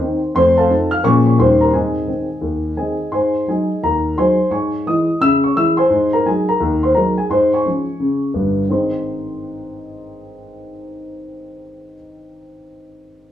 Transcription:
Already playing: C5 G#5 C6
0.00 D#3 C4 D#4
0.35 F2 A3 C5 C6
0.57 A4 F5 A5
0.69 F3 C4 D#4
0.91 F5 F6
1.03 A#2 F3 G#3 C#4 C#5 C#6
1.27 C#5 C#6
1.38 D#2 D#3 G3 C#4 C5 C6
1.61 A#4 A#5
1.73 G#2 C4 G#4 D#5 G#5
2.07 D#3 G#3 C4
2.41 D#2
2.76 D#3 G#3 C4 G#4 D#5 G#5
3.12 G#2 C5 G#5 C6
3.47 F#3 G#3 D#4 G#4 D#5 G#5
3.83 D#2 A#4 A#5
4.16 F#3 G#3 D#4 C5 G#5 C6
4.50 G#2 C#5 G#5 C#6
4.86 E3 G#3 E4 D#5 D#6
5.20 C#3 E5 E6
5.44 C#5 C#6
5.56 E3 G#3 E4 E5 E6
5.77 C5 G#5 C6
5.90 G#2
6.13 A#4 A#5
6.25 F#3 G#3 D#4 G#4 G#5
6.49 A#4 A#5
6.60 D#2
6.83 C5 C6
6.94 F#3 G#3 D#4 A#4 A#5
7.18 G#4 G#5
7.30 G#2 C5 C6
7.54 C#5 G#5 C#6
7.65 F3 G#3 C#4
8.00 C#3
8.34 G1 G2
8.69 G#2 D#3 C4 D#4 G#4 C5 C6

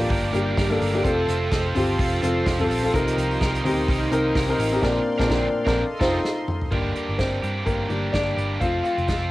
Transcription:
Already playing: G2 A#3 D4 F4 G4 A#4 D5 G5 D6
0.09 G1 G3 A#3 D4 A#4, kick, hi-hat pedal, open hi-hat
0.33 G1 G3 A#3 D4 G4 A#4, hi-hat pedal, open hi-hat
0.57 G1 G2 D3 G3 A#3 D4 A#4, kick, snare, hi-hat pedal, open hi-hat
0.70 A#3 D4 A4
0.80 G1 G3 A#3 D4 A#4, hi-hat pedal, open hi-hat
0.93 A#3 D4 G4
1.04 F1 F3 A3 C4 F4 A4 C5 F5 C6, kick, hi-hat pedal, open hi-hat
1.27 F1 C4 F4 A4, hi-hat pedal, open hi-hat
1.51 F1 F3 C4 F4 A4, kick, snare, hi-hat pedal, open hi-hat
1.75 G1 C4 F4 G4 A4, floor tom, hi-hat pedal, open hi-hat
1.99 F1 F3 C4 F4 A4, kick, hi-hat pedal, open hi-hat
2.22 F1 C4 F4 A4, hi-hat pedal, open hi-hat
2.46 F1 F3 C4 F4 A4, kick, snare, hi-hat pedal, open hi-hat
2.59 C4 F4 A4, floor tom
2.69 A#1 C4 F4 A4, hi-hat pedal, open hi-hat
2.83 C4 F4 A4, open hi-hat
2.93 C2 C3 F3 G3 A#3 C4 D#4 F4 A#4 D#5 G5 C6, kick, hi-hat pedal, open hi-hat
3.07 hi-hat pedal
3.17 C2 A#3 D#4 A#4, hi-hat pedal, open hi-hat
3.31 open hi-hat
3.40 C2 C3 G3 A#3 D#4 A#4, kick, snare, hi-hat pedal, open hi-hat
3.55 hi-hat pedal
3.64 D2 A#3 C4 D#4 G4 A#4, floor tom, hi-hat pedal, open hi-hat
3.88 C2 D#3 G3 A#3 D#4 A#4, kick, hi-hat pedal, open hi-hat
4.11 C2 A#3 C4 D#4 A#4, hi-hat pedal, open hi-hat
4.35 C2 C3 G3 A#3 D#4 A#4, kick, snare, hi-hat pedal, open hi-hat
4.48 C4 D#4 A#4
4.58 A1 A#3 D#4 A#4, hi-hat pedal, open hi-hat
4.71 C4 D#4 G4, open hi-hat
4.82 A#1 A#2 D3 F3 C4 D4 A#4 D5 F5 C6, kick, snare, crash
5.18 A#1 A#2 D3 F3 C4 D4 A#4, kick, snare
5.29 A#1 A#2 D3 F3 C4 D4 A#4, kick, snare
5.66 A#1 D3 F3 C4 D4 A#4, kick, snare
5.77 A4 D#5 C6
6.00 F1 C3 C4 D#4 F4 A4 C5, kick, snare, crash
6.25 snare
6.48 mid tom
6.62 floor tom
6.71 G1 G2 D3 G3 A#3 D4 G4 A#4, kick, crash
6.95 G3 A#3 D4 G4, closed hi-hat
7.09 G1
7.18 G1 G3 A#3 C4 D4 G4 C5, kick, snare, closed hi-hat
7.42 G2 G3 A#3 D4 G4, closed hi-hat
7.65 G1 G2 D3 G3 A#3 D4 G4 A#4, kick, closed hi-hat
7.89 G1 G3 A#3 D4 G4, closed hi-hat
8.12 G1 G3 A#3 D4 G4 D5, kick, snare, closed hi-hat
8.37 G1 G3 A#3 D4 G4, closed hi-hat
8.60 F1 F3 A3 C4 F4 A4 F5, kick, closed hi-hat
8.83 C4 F4 A4 F5, closed hi-hat
8.98 F1, closed hi-hat
9.08 F1 F3 C4 F4 A4, kick, snare, closed hi-hat

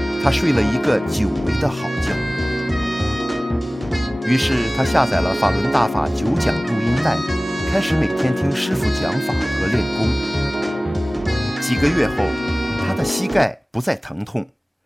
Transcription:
Already playing: C3 F3 G#3 C4 D#4 F4 A#4
0.13 closed hi-hat
0.23 C#2, kick, closed hi-hat, tambourine
0.43 snare
0.55 C#3, kick, closed hi-hat
0.74 G#3 C4 D#4 F4, closed hi-hat
0.84 D#2, snare, clap, closed hi-hat, tambourine
1.05 D#2
1.16 kick, open hi-hat, tambourine
1.36 F#1, snare, closed hi-hat
1.46 G#1 C3 F#3 A#3 D#4 F#4 A#4, kick, closed hi-hat, tambourine
1.77 C#5, closed hi-hat, tambourine
1.97 F#1, kick, closed hi-hat
2.07 G#1 C5, snare, clap, closed hi-hat, tambourine
2.37 A#3 C4 D#4 F#4, kick, open hi-hat, tambourine
2.59 closed hi-hat
2.69 G#1 D#5, kick, closed hi-hat, tambourine
3.00 G#2, kick, closed hi-hat
3.18 A#3 C4 D#4 F4, closed hi-hat
3.30 A#1, snare, clap, closed hi-hat, tambourine
3.50 A#1, kick
3.61 open hi-hat, tambourine
3.81 G#1, snare, closed hi-hat
3.90 A#1 C#3 G#3 A#3 C4 C#4 F4 G#4, kick, closed hi-hat, tambourine
4.22 C5, closed hi-hat, tambourine
4.42 G#1, kick, closed hi-hat
4.52 A#1 C#5, snare, clap, closed hi-hat, tambourine
4.83 G#3 C4 C#4 F4 A#4, kick, closed hi-hat, tambourine
5.04 closed hi-hat
5.14 A#1, kick, closed hi-hat, tambourine
5.34 snare
5.45 A#2, kick, closed hi-hat
5.64 G#3 C4 C#4 F4, closed hi-hat
5.75 A#1, snare, clap, closed hi-hat, tambourine
5.95 A#1
6.06 kick, open hi-hat, tambourine
6.26 C#2, snare, closed hi-hat
6.36 D#2 F#3 A#3 C#4 D#4 F4 A#4, kick, closed hi-hat, tambourine
6.64 D#5, closed hi-hat, tambourine
6.68 C#5
6.87 C#2, closed hi-hat
6.97 D#2 D#5, snare, clap, closed hi-hat, tambourine
7.28 F#3 A#3 C#4 F4 C#5, kick, closed hi-hat, tambourine
7.49 closed hi-hat
7.59 D#2, kick, closed hi-hat, tambourine
7.79 snare
7.90 D#3, kick, closed hi-hat
8.10 F#3 A#3 C#4 F#4, closed hi-hat
8.20 F2, snare, clap, closed hi-hat, tambourine
8.41 F2
8.51 open hi-hat, tambourine
8.71 C2, snare, closed hi-hat
8.81 C#2 C3 F3 G#3 C4 D#4 F4 G#4, kick, closed hi-hat, tambourine
9.12 C5, closed hi-hat, tambourine
9.32 C2, kick, closed hi-hat
9.42 C#2 C#5, snare, clap, closed hi-hat, tambourine
9.73 G#3 C4 D#4 F4 A#4, kick, closed hi-hat, tambourine
9.93 closed hi-hat
10.03 C#2, kick, closed hi-hat, tambourine
10.23 snare
10.34 C#3, kick, closed hi-hat
10.54 G#3 C4 D#4 F4, closed hi-hat
10.63 D#2, snare, clap, closed hi-hat, tambourine
10.85 D#2
10.95 kick, open hi-hat, tambourine
11.15 F#1, snare, closed hi-hat
11.26 G#1 A#3 C4 D#4 F#4 G#4, kick, closed hi-hat, tambourine
11.56 C5, closed hi-hat, tambourine
11.76 F#1, kick, closed hi-hat
11.86 G#1 G#4, snare, clap, closed hi-hat, tambourine
12.17 A#3 B3 D#4 F#4 A#4, kick, open hi-hat, tambourine
12.24 C4
12.38 closed hi-hat
12.48 kick, snare, closed hi-hat
12.69 G#1
12.79 F#2, snare, closed hi-hat
12.98 G#1 A#3 C4 D#4 G#4, closed hi-hat
13.09 snare, closed hi-hat
13.29 F1, snare
13.40 snare, open hi-hat

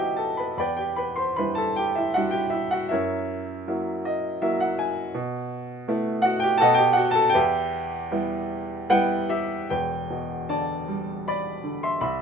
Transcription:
Already playing: B2 F#3 B3 D#4 E4 F#4 A4 B4 D#5 E5 F#5 G5 A5
0.00 G4
0.16 A4 A5
0.37 B4 B5
0.57 E2 B4 D5 G5 B5
0.77 G4 G5
0.96 B4 B5
1.16 C5 C6
1.36 G3 D4 E4 B4 B5
1.55 A4 A5
1.76 G4 G5
1.95 E4 E5
2.14 G3 D4 E4 F#4 F#5
2.31 G4 G5
2.50 E4 E5
2.71 F#4 F#5
2.89 F#2 E4 A#4 C#5 E5
3.68 F#3 A#3 E4
4.05 D#5
4.42 F#3 A#3 E4 E5
4.60 F#5
4.79 G#5
5.14 B2
5.88 A3 B3 E4
6.22 F#4 F#5
6.40 G4 G5
6.58 B2 A4 D#5 F#5 A5
6.74 G5
6.78 G4
6.93 F#5
6.97 F#4
7.11 A5
7.15 A4
7.29 G5
7.34 E2 G4 B4 E5
8.11 G3 B3 E4
8.90 G3 B3 E4 B4 F#5 G5
9.29 G4 E5
9.70 E1 E2 B4 G5
10.10 B2
10.49 D3 D5 A5
10.88 G3
11.28 D5 B5
11.64 D3
11.83 E5 C6
12.01 C2 E5 B5

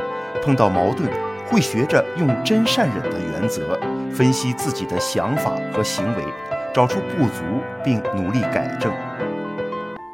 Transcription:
Already playing: D3 G3 C4 B4 C5 E5
0.35 B4
0.74 G2 B3 F#4 G4
1.06 B4
1.11 A4
1.51 G4
1.89 B4
2.28 B2 C3 E3 E5
2.66 C5
3.04 E3 G#3 D4 B4
3.43 B4
3.82 C3 G3 C4 G4
4.20 A4
4.59 G4
4.97 C5
5.37 D3 G3 C4 E5
5.74 C5
5.98 D5
6.51 E5
6.90 G2 B2 F#3 B4
8.05 C5
8.43 B2 C3 E3 E5
8.81 C5
9.20 E3 G#3 D4 B4
9.58 B4

